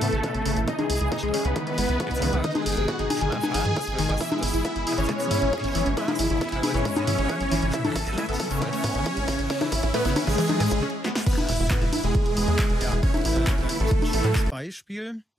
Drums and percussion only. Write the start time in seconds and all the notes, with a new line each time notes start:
0.01 open hi-hat
0.12 closed hi-hat
0.23 kick, closed hi-hat
0.34 closed hi-hat
0.46 open hi-hat
0.57 closed hi-hat
0.68 kick, closed hi-hat
0.79 closed hi-hat, high conga
0.90 open hi-hat
1.01 closed hi-hat
1.12 kick, closed hi-hat
1.23 closed hi-hat
1.34 open hi-hat
1.45 closed hi-hat
1.56 kick, closed hi-hat
1.67 closed hi-hat
1.78 open hi-hat
1.89 closed hi-hat
2.00 kick, closed hi-hat
2.11 closed hi-hat
2.22 open hi-hat
2.33 closed hi-hat
2.44 kick, closed hi-hat
2.55 closed hi-hat, high conga
2.66 open hi-hat
2.77 closed hi-hat
2.88 kick, closed hi-hat
2.99 closed hi-hat
3.10 open hi-hat, high conga
3.21 closed hi-hat
3.32 kick, closed hi-hat
3.43 closed hi-hat, high conga
3.54 open hi-hat
3.65 closed hi-hat
3.76 kick, closed hi-hat
3.87 closed hi-hat
3.98 open hi-hat
4.10 closed hi-hat
4.21 kick, closed hi-hat
4.32 closed hi-hat, high conga
4.43 open hi-hat
4.54 closed hi-hat
4.65 kick, closed hi-hat
4.76 closed hi-hat
4.87 open hi-hat
4.98 closed hi-hat
5.09 kick, closed hi-hat
5.20 closed hi-hat
5.31 open hi-hat
5.42 closed hi-hat
5.53 kick, closed hi-hat
5.64 closed hi-hat
5.75 open hi-hat
5.86 closed hi-hat
5.97 kick, closed hi-hat
6.08 closed hi-hat, high conga
6.19 open hi-hat
6.30 closed hi-hat
6.41 kick, closed hi-hat
6.52 closed hi-hat
6.63 open hi-hat, high conga
6.74 closed hi-hat
6.85 kick, closed hi-hat
6.96 closed hi-hat, high conga
7.07 open hi-hat
7.18 closed hi-hat
7.29 kick, closed hi-hat
7.41 closed hi-hat
7.51 open hi-hat
7.63 closed hi-hat
7.74 kick, closed hi-hat
7.85 closed hi-hat, high conga
7.96 kick, open hi-hat
8.07 closed hi-hat
8.18 kick, closed hi-hat
8.29 closed hi-hat
8.40 kick, open hi-hat
8.51 closed hi-hat
8.62 kick, closed hi-hat
8.73 closed hi-hat
8.84 kick, open hi-hat
8.95 closed hi-hat
9.06 kick, closed hi-hat
9.17 closed hi-hat
9.28 kick, open hi-hat
9.39 closed hi-hat
9.50 kick, closed hi-hat
9.61 kick, closed hi-hat, high conga
9.72 kick, open hi-hat
9.83 kick, closed hi-hat
9.94 kick, closed hi-hat
10.05 kick, closed hi-hat
10.16 kick, open hi-hat, high conga
10.27 kick, closed hi-hat
10.38 kick, closed hi-hat
10.49 kick, closed hi-hat, high conga
10.60 kick, open hi-hat
10.71 kick, closed hi-hat
11.04 snare
11.15 snare
11.26 kick, closed hi-hat, crash
11.38 closed hi-hat, high conga
11.49 open hi-hat
11.60 closed hi-hat
11.71 kick, clap, closed hi-hat
11.82 closed hi-hat
11.93 open hi-hat, high conga
12.04 closed hi-hat
12.15 kick, closed hi-hat
12.26 closed hi-hat
12.37 open hi-hat
12.48 closed hi-hat
12.59 kick, clap, open hi-hat
12.70 closed hi-hat
12.81 open hi-hat
12.92 closed hi-hat
13.03 kick, closed hi-hat
13.14 closed hi-hat, high conga
13.25 open hi-hat
13.36 closed hi-hat
13.47 kick, clap, closed hi-hat
13.58 closed hi-hat
13.69 open hi-hat
13.80 closed hi-hat
13.91 kick, closed hi-hat
14.02 closed hi-hat, high conga
14.13 open hi-hat
14.24 clap, closed hi-hat
14.35 kick, clap, closed hi-hat
14.46 closed hi-hat